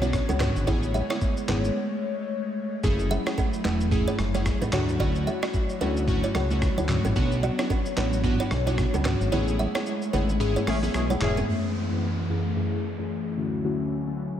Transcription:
Already playing: B1 D3 B3 C#5
0.01 B3 C#4 D4 E4 F#4 C#5, high conga, shaker
0.13 kick, cross-stick, shaker
0.29 C#2 C#4 A4, high conga, shaker
0.40 B3 C#4 D4 F#4 B4, cross-stick, clap, mid tom, low conga, shaker
0.56 G#1, shaker
0.67 A1 G#3 A3 B3 C#4 E4 G#4 C#5, kick, low conga, shaker
0.83 shaker
0.94 G#4 E5, high conga, shaker
1.10 B3 C#4 E4 G#4 C#5, cross-stick, shaker
1.21 kick, shaker
1.37 shaker
1.48 G#1 B3 C#4 D4 E4 G#4 B4, clap, high conga, low conga, shaker
1.64 shaker
2.83 F#1 F#3 A3 C#4 E4 G#4, kick, low conga, shaker
2.99 shaker
3.11 G#4 E5, high conga, shaker
3.26 A3 C#4 E4 G#4 C#5, cross-stick, shaker
3.38 C#4 A4, kick, shaker
3.53 shaker
3.64 E1 A3 C#4 D4 E4 G#4 B4, clap, high conga, shaker
3.81 shaker
3.91 A3 C#4 E4 G#4, kick, mid tom, shaker
4.07 E4 C#5, shaker
4.19 F#1, cross-stick, high conga, shaker
4.34 A3 C#4 E4 G#4 C#5, high conga, shaker
4.46 kick, cross-stick, shaker
4.61 A1 D4 B4, high conga, shaker
4.72 D2 F#3 A3 C#4 E4 F#4 C#5, cross-stick, clap, mid tom, low conga, shaker
4.89 shaker
4.99 A3 C#4 E4 F#4 D5, kick, low conga, shaker
5.16 shaker
5.27 G#4 E5, high conga, shaker
5.42 A3 C#4 E4 F#4 D5, cross-stick, shaker
5.54 kick, shaker
5.69 shaker
5.81 D2 A3 C#4 D4 E4 F#4 B4, high conga, shaker
5.97 shaker
6.08 A3 C#4 E4 F#4, kick, mid tom, shaker
6.24 E4 C#5, shaker
6.35 C#2 C#4 A4, cross-stick, high conga, shaker
6.50 A3 C#4 E4 F#4, high conga, shaker
6.62 kick, cross-stick, shaker
6.78 D2 E4 C#5, high conga, shaker
6.89 A3 C#4 E4 F#4, cross-stick, clap, mid tom, low conga, shaker
7.05 A1 C#4 A4, shaker
7.16 B1 B3 C#4 D4 F#4, kick, low conga, shaker
7.32 shaker
7.43 F#4 D5, high conga, shaker
7.58 B3 C#4 D4 E4 F#4 C#5, cross-stick, shaker
7.70 C#4 A4, kick, shaker
7.86 shaker
7.97 A1 B3 C#4 D4 F#4 B4, clap, high conga, shaker
8.13 shaker
8.24 B3 C#4 D4 F#4, kick, mid tom, shaker
8.40 E4 C#5, shaker
8.51 B1, cross-stick, high conga, shaker
8.66 B3 C#4 D4 E4 F#4 C#5, high conga, shaker
8.78 kick, cross-stick, shaker
8.94 C#2 C#4 A4, high conga, shaker
9.05 B3 C#4 D4 F#4 B4, cross-stick, clap, mid tom, low conga, shaker
9.21 G#1, shaker
9.32 A1 G#3 A3 B3 C#4 E4 G#4 C#5, low conga, shaker
9.48 shaker
9.59 G#4 E5, high conga, shaker
9.74 B3 C#4 E4 G#4 C#5, cross-stick, shaker
9.86 shaker
10.02 shaker
10.13 G#1 B3 C#4 D4 E4 G#4 B4, high conga, low conga, shaker
10.29 shaker
10.40 B3 C#4 E4 G#4, mid tom, shaker
10.56 E4 C#5, shaker
10.67 A1 C#4 E4 G#4 A4, cross-stick, open hi-hat, high conga, shaker
10.83 B3 C#4 E4 G#4, high conga, shaker
10.94 B1 C#4 E4 G#4, cross-stick, shaker
11.10 E4 C#5, high conga, shaker
11.21 E1 B3 C#4 E4 G#4, cross-stick, clap, mid tom, low conga, shaker
11.37 C#4 A4, shaker
11.48 F#2 E3 A3 C#4 E4 G#4, downlifter
11.91 F#2 A3 C#4 E4 G#4
12.29 F#2 A3 C#4 E4 G#4
12.56 F#2 A3 C#4 E4 G#4
12.99 F#2 A3 C#4 E4 G#4
13.37 D2 D3 F#3 A3 C#4 E4 F#4
13.64 D3 A3 C#4 E4 F#4
14.07 D3 A3 C#4 E4 F#4

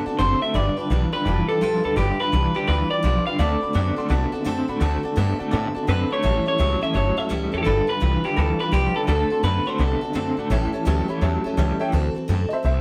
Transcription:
Already playing: D3 B3
0.06 C4 F#4 A4 D5 F#5 A5, muted upright bass stroke
0.18 F#1 D3 A3 C4 F#4 A4 C5 D5 F#5 A5
0.41 A3 C4 F#4 A4 D5 E5 F#5 A5, muted upright bass stroke
0.54 G1 G2 D3 G3 D4 F4 B4 D5 G5 B5
0.77 D4 F4 B4 D5 G5 A5, muted upright bass stroke
0.89 B1 G2 E3 G3 D4 F4 B4 D5 G5 A5
1.12 G2 D3 D4 F4 B4 D5 G5 B5
1.25 F1 G2 E3 G3 D4 F4 B4 D5 G5 A5
1.48 D4 F4 A4 B4 D5 G5 D6, muted upright bass stroke
1.61 B1 G2 F3 G3 D4 F4 B4 D5 G5 A5
1.83 D2 G2 D3 D4 F4 A4 B4 D5 G5 B5
1.96 G1 G2 D3 G3 D4 F4 G4 B4 D5 G5 B5
2.19 D4 F4 B4 D5 B5, muted upright bass stroke
2.32 C2 G2 E3 G3 D4 F4 B4 D5 G5 A5
2.54 G2 D3 D4 F4 G4 B4 D5 G5 D6
2.67 D2 G2 E3 G3 D4 F4 B4 D5 G5 B5
2.90 D4 F4 B4 D5 G5 B5, muted upright bass stroke
3.03 B1 G2 F3 G3 D4 F4 B4 B5
3.26 G2 D3 D4 F4 B4 D5 F5 G5 B5
3.38 D2 D3 A3 C4 F#4 A4 D5 F#5 A5
3.61 C4 F#4 A4 D5 F#5 B5, muted upright bass stroke
3.73 F#2 D3 A3 B3 C4 F#4 A4 D5 F#5 A5
3.96 D3 A3 C4 F#4 A4 D5 F#5 C6, muted upright bass stroke
4.09 C2 D3 A3 B3 C4 F#4 A4 D5 F#5 A5
4.32 C4 F#4 A4 D5 F#5 A5, muted upright bass stroke
4.45 F#2 D3 A3 C4 F#4 A4 D5 F#5 A5
4.68 A2 D3 A3 C4 F#4 A4 D5 F#5 B5
4.80 D2 D3 A3 C4 F#4 A4 D5 F#5 A5
5.03 C4 F#4 A4 D5 F#5 A5, muted upright bass stroke
5.16 G2 D3 A3 B3 C4 F#4 A4 D5 F#5 A5
5.39 D3 A3 C4 F#4 A4 D5 F#5 A5, muted upright bass stroke
5.51 A2 D3 A3 B3 C4 F#4 A4 D5 F#5 A5
5.75 C4 F#4 A4 D5 F#5 A5, muted upright bass stroke
5.87 F#2 D3 A3 C4 F#4 A4 B4 D5 F#5
6.10 D3 A3 C4 F#4 A4 C#5 D5 F#5 A5, muted upright bass stroke
6.22 A1 A2 E3 G3 C#4 E4 A4 C#5 E5 A5
6.45 G3 C#4 E4 A4 C#5 E5 A5
6.58 C#2 A2 E3 F#3 G3 C#4 E4 A4 C#5 E5 A5
6.81 E3 G3 C#4 E4 A4 C#5 E5 A5
6.93 G1 A2 F#3 G3 C#4 E4 A4 C#5 E5 A5
7.17 G3 C#4 E4 A4 C#5 E5 A5, muted upright bass stroke
7.29 C#2 A2 E3 G3 C#4 E4 A4 C#5 E5 A5
7.52 E2 E3 G3 C#4 E4 A4 C#5 E5 A5
7.58 G4
7.63 G1 G2 D3 G3 D4 F4 A4 B4 D5 G5 B5
7.87 D4 F4 B4 D5 G5 B5, muted upright bass stroke
8.00 C2 G2 E3 G3 D4 F4 B4 D5 G5 B5
8.24 G2 D3 D4 F4 G4 B4 D5 G5 B5, muted upright bass stroke
8.36 D2 G2 E3 G3 D4 F4 A4 B4 D5 G5 B5
8.60 D4 F4 B4 D5 G5 B5, muted upright bass stroke
8.72 C2 G2 F3 G3 D4 F4 G4 B4 D5 G5 B5
8.94 G2 D3 D4 F4 A4 B4 D5 G5 B5, muted upright bass stroke
9.07 D2 D3 A3 C4 F#4 A4 D5 F#5 A5
9.30 C4 F#4 A4 D5 F#5 C6, muted upright bass stroke
9.43 F#2 D3 A3 B3 C4 F#4 A4 B4 D5 F#5 A5
9.66 D3 A3 C4 F#4 A4 C5 D5 F#5 A5, muted upright bass stroke
9.78 C2 D3 A3 B3 C4 F#4 A4 D5 F#5 A5
10.01 C4 F#4 A4 D5 F#5 A5, muted upright bass stroke
10.13 F#2 D3 A3 C4 F#4 A4 D5 F#5 A5
10.37 A2 A3 C4 F#4 A4 D5 F#5 A5
10.50 A1 A2 E3 G3 C#4 G4 A4 C#5 E5 A5
10.73 G3 C#4 G4 A4 C#5 E5 A5, muted upright bass stroke
10.85 D2 A2 E3 F#3 G3 C#4 G4 A4 C#5 E5 A5
11.08 A2 E3 G3 C#4 G4 A4 C#5 E5 B5, muted upright bass stroke
11.21 E2 A2 F#3 G3 C#4 G4 A4 C#5 E5 A5
11.44 G3 C#4 G4 A4 C#5 E5 A5, muted upright bass stroke
11.57 C#2 A2 E3 G3 C#4 G4 A4 C#5 E5 A5
11.79 A2 E3 G3 C#4 G4 A4 C#5 E5 G5
11.92 D2 D3 E3 F#3 A3 C4 F#4 A4
12.14 C4 F#4 A4, muted upright bass stroke
12.28 F#2 D3 A3 C4 F#4 A4
12.49 F#4 A4 D#5, muted upright bass stroke
12.53 C4 C5 E5
12.63 C2 A3 C4 F#4 A4 C5 E5

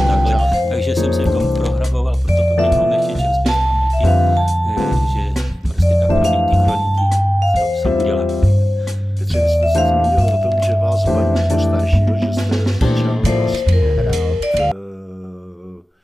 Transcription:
Already playing: C2 D3 G3 C4 F4 B4 G5
0.38 F5, open hi-hat
0.51 F2 C5, open hi-hat
0.96 F3 A#3 D#4 G#4 C#5, closed hi-hat
1.25 E3 A3 D4 G4 C5, kick, open hi-hat
1.40 C2, open hi-hat
1.84 cross-stick, closed hi-hat
2.14 open hi-hat
2.28 F2 D5, open hi-hat
2.57 F3 B3 E4 A4 D5 E5
2.71 C3, closed hi-hat
3.02 open hi-hat
3.15 C2 F5, open hi-hat
3.46 A5, snare, ride
3.90 E5, open hi-hat
4.03 F2 D3 G3 C4 F4 B4, open hi-hat
4.07 F5
4.37 A5
4.48 closed hi-hat
4.77 D3 G3 C4 F4 B4, muted upright bass stroke, open hi-hat
4.91 C2, open hi-hat
5.36 cross-stick, snare, closed hi-hat
5.50 F2
5.64 E2, kick, open hi-hat
5.78 F2, open hi-hat
5.82 D5
6.09 E3 A3 D4 G4 C5 E5
6.24 F5, closed hi-hat
6.52 F#2, open hi-hat
6.66 G2 A5, open hi-hat
6.98 G5
7.11 cross-stick, closed hi-hat
7.42 F5
7.54 E2 C5, open hi-hat
7.85 G3 C4 F4 C5 E5, kick
8.00 closed hi-hat
8.29 open hi-hat
8.42 G2, open hi-hat
8.87 cross-stick, closed hi-hat
9.17 open hi-hat
9.30 E2 D5, open hi-hat
9.63 E5
9.74 E3 A3 D4 G4 C5 F5, closed hi-hat
10.04 open hi-hat
10.17 G2 E5, open hi-hat
10.62 cross-stick, closed hi-hat
10.92 open hi-hat
11.05 F2 E3 A3 D4 G4 C5, open hi-hat
11.35 snare
11.50 E3 A3 D4 G4 D5, closed hi-hat
11.79 open hi-hat
11.93 G2, high tom
12.07 high tom
12.22 high tom
12.37 snare
12.51 snare
12.66 snare
12.81 A#2 E3 A3 D4 G4 C5, kick, crash
13.23 A2 F3 A#3 E4 A4 D5, hi-hat pedal, ride
13.28 C5
13.53 muted upright bass stroke, ride
13.66 F2, ride
13.73 A#4
13.81 D2
13.95 A#1
14.09 E2, hi-hat pedal, ride
14.40 D5, muted upright bass stroke, ride
14.54 D2, ride
14.60 F5

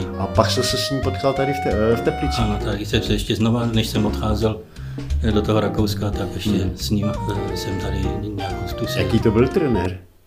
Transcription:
Already playing: G3 C4 F4 A#4
0.01 F2, ride
0.13 C#5
0.21 D5
0.35 G2, hi-hat pedal, ride
0.56 D#5, ride
0.69 G#2, ride
0.90 muted upright bass stroke
1.02 F#2 F5, hi-hat pedal, ride
1.23 muted upright bass stroke, ride
1.36 F2 F#5, ride
1.71 D#2 D#5, hi-hat pedal, ride
1.91 C#3 F#3 C4 F4 F5, ride
2.05 C#2 F#5, ride
2.27 kick
2.39 A#1, hi-hat pedal, ride
2.60 F3 A#3 D#4 G#4, ride
2.72 G#1, ride
2.94 D#3 G#3 C#4 F#4, kick
3.06 F#1, hi-hat pedal, ride
3.27 muted upright bass stroke, ride
3.40 G#1, ride
3.61 snare
3.73 A#1, hi-hat pedal, ride
3.85 snare
3.95 C#3 F#3 C4 F4, snare, ride
4.07 C#2, snare
4.29 kick
4.41 D#2, hi-hat pedal, ride
4.76 C2, ride
4.98 snare
5.09 D2, hi-hat pedal, ride
5.30 E3 A3 D4 G4, ride
5.44 A2, mid tom
5.55 mid tom
5.64 E3 A3 D4 G4, mid tom
5.78 G2, floor tom, hi-hat pedal
5.90 floor tom
6.02 floor tom
6.12 F2 F3 A#3 D#4 G4, kick, crash
6.46 D#2 F3 A#3 D#4 F4, snare, hi-hat pedal, ride
6.68 kick
6.80 C2, ride
7.02 D5
7.14 A1 A#4, hi-hat pedal, ride
7.35 F3 A#3 D#4 G4 A4, ride
7.47 A#1 A4, ride
7.59 F1
7.70 D#1, snare
7.81 C2, hi-hat pedal, ride
8.03 F3 A#3 D#4 G4, ride
8.15 A1
8.38 G5, snare
8.49 A#1 F3 A#3 D#4 G4 F5, hi-hat pedal, ride
8.71 D5, kick, ride
8.83 C2 D#5, ride
8.99 C5
9.12 G4
9.17 D2, hi-hat pedal, ride
9.22 D#4
9.38 F4, ride
9.51 D#2, ride
9.56 G4
9.73 A#4, kick

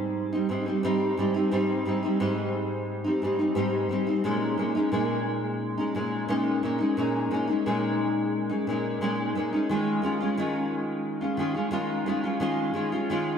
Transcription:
Already playing: G#2 G3 C4 D#4
0.33 G3 C4 D#4
0.49 G#2 G3 C4 D#4
0.66 G3 C4 D#4
0.83 G#2 G3 C4 D#4
1.17 G#2 G3 C4 D#4
1.34 G3 C4 D#4
1.51 G#2 G3 C4 D#4
1.85 G#2 G3 C4 D#4
2.03 G3 C4 D#4
2.20 G#2 G3 C4 D#4
3.04 G3 C4 D#4
3.22 G#2 G3 C4 D#4
3.39 G3 C4 D#4
3.55 G#2 G3 C4 D#4
3.89 G#2 G3 C4 D#4
4.07 G3 C4 D#4
4.24 A#2 G#3 C#4 D#4
4.58 A#2 G#3 C#4 D#4
4.75 G#3 C#4 D#4
4.92 A#2 G#3 C#4 D#4
5.78 G#3 C#4 D#4
5.95 A#2 G#3 C#4 D#4
6.28 A#2 G#3 C#4 D#4
6.63 A#2 G#3 C#4 D#4
6.78 G#3 C#4 D#4
6.97 A#2 G#3 C#4 D#4
7.31 A#2 G#3 C#4 D#4
7.47 G#3 C#4 D#4
7.66 A#2 G#3 C#4 D#4
8.50 G#3 C#4 D#4
8.67 A#2 G#3 C#4 D#4
9.01 A#2 G#3 C#4 D#4
9.35 A#2 G#3 C#4 D#4
9.53 G#3 C#4 D#4
9.69 D#3 G#3 C#4 F4
10.02 D#3 G#3 C#4 F4
10.20 G#3 C#4 F4
10.37 D#3 G#3 C#4 F4
11.21 G#3 C#4 F4
11.37 D#3 G#3 C#4 F4
11.54 G#3 C#4 F4
11.71 D#3 G#3 C#4 F4
12.06 D#3 G#3 C#4 F4
12.24 G#3 C#4 F4
12.40 D#3 G#3 C#4 F4
12.74 D#3 G#3 C#4 F4
12.92 G#3 C#4 F4
13.10 D#3 G#3 C#4 F4

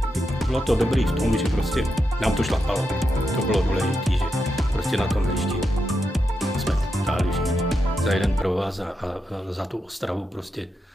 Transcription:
Already playing: C5 A5
0.02 A4, closed hi-hat
0.15 F2 F3 C4 E4 C5, open hi-hat
0.28 F1, closed hi-hat, high conga
0.41 F1 A4, kick, snare, closed hi-hat
0.54 E4, closed hi-hat
0.67 D1, open hi-hat
0.80 A3, closed hi-hat, low conga
0.92 D2 F3 C4 D4 A4, kick, closed hi-hat
1.07 F4, closed hi-hat, high conga
1.19 D1 A3, open hi-hat
1.33 D2 D4, closed hi-hat
1.45 D2, kick, snare, closed hi-hat
1.59 C4
1.71 D1 F3 C4 D4 A4, open hi-hat, high conga
1.85 A3, closed hi-hat
1.97 D2, kick, closed hi-hat
2.11 F4, closed hi-hat
2.24 D1 F3 C4 D4 C5, open hi-hat
2.37 D2, closed hi-hat, high conga
2.50 D2 G4, kick, snare, closed hi-hat
2.63 C4, closed hi-hat
2.76 C3, open hi-hat
2.89 G3, closed hi-hat, low conga
3.01 C2 G3 C4 E4 A#4, kick, closed hi-hat
3.15 E4, closed hi-hat, high conga
3.28 C3 G3, open hi-hat
3.41 C2 C4, closed hi-hat
3.54 C2, kick, snare, closed hi-hat
3.68 A#3
3.80 C3 G3 C4 E4 G4 A#4, open hi-hat, high conga
3.94 G3, closed hi-hat
4.06 C2, kick, closed hi-hat
4.20 E4, closed hi-hat
4.32 C3 G3 C4 E4 C5, open hi-hat
4.46 C2, closed hi-hat, high conga
4.58 C2 E4, kick, snare, closed hi-hat
4.72 A#3, closed hi-hat
4.84 C3, open hi-hat
4.98 G3, closed hi-hat, low conga
5.10 G1 G3 C4 F4 G4 A4, kick, closed hi-hat
5.24 A4, closed hi-hat, high conga
5.37 G2 D4, open hi-hat
5.50 G1 G4, closed hi-hat
5.63 G1, kick, snare, closed hi-hat
5.76 F4, closed hi-hat
5.89 G2 G3 C4 F4 A4 D5, open hi-hat, high conga
6.02 D4, closed hi-hat
6.15 G1, kick, closed hi-hat
6.28 A4, closed hi-hat
6.41 G2 G3 C4 F4 G4 C5, snare, open hi-hat
6.54 G1 F4, closed hi-hat, high conga
6.67 G1 D5, kick, snare, closed hi-hat
6.81 D4, closed hi-hat
6.93 G2 F4, open hi-hat
7.06 A4, closed hi-hat, low conga
7.18 F1 F3 C4 D4 F4 A4 D5 E5, kick, closed hi-hat
7.33 A4, closed hi-hat, high conga
7.45 F2 C4, open hi-hat
7.59 F1 F4, closed hi-hat
7.71 F1, kick, snare, closed hi-hat
7.85 E4
7.97 F2 F3 C4 E4 A4 C5, open hi-hat, high conga
8.11 C4, closed hi-hat
8.24 F1, kick, closed hi-hat
8.37 A4, closed hi-hat

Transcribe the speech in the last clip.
bylo to dobrý v tom, že prostě nám to šlapalo. To bylo důležité, že prostě na tom hřišti jsme táli všichni za jeden provaz a, a, a za tu Ostravu prostě